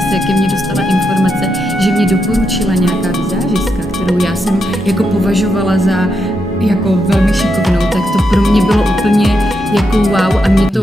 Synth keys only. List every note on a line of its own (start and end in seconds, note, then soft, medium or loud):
0.00 0.72 D#3 medium
0.00 0.71 E3 medium
0.00 0.70 B3 medium
0.00 0.71 C#4 medium
0.00 0.73 G#4 medium
0.72 2.82 E3 medium
0.72 2.83 B3 medium
0.72 2.84 C#4 medium
0.77 2.85 D#4 medium
0.77 2.85 G#4 medium
2.84 4.94 F#3 medium
2.84 2.94 G#3 medium
2.84 4.96 C#4 medium
2.90 4.97 A3 medium
2.90 4.97 E4 medium
2.90 4.98 G#4 medium
4.97 7.07 F#3 medium
4.97 7.08 A3 medium
4.97 7.09 C#4 medium
5.02 7.09 E4 medium
5.02 7.10 G#4 medium
7.11 7.99 D#3 medium
7.11 7.97 E3 medium
7.11 7.98 B3 medium
7.11 7.98 C#4 medium
7.11 7.99 G#4 medium
8.44 9.09 E3 medium
8.44 9.10 B3 medium
8.44 9.10 C#4 medium
8.44 9.11 D#4 medium
8.44 8.53 F4 medium
8.54 9.14 F#4 medium
9.23 10.10 E3 medium
9.23 10.10 B3 medium
9.23 10.10 C#4 medium
9.23 10.11 D#4 medium
9.23 9.33 G4 medium
9.33 10.15 G#4 medium
10.56 10.69 D#3 medium
10.56 10.69 E3 medium
10.56 10.69 B3 medium
10.56 10.69 C#4 medium
10.56 10.69 G#4 medium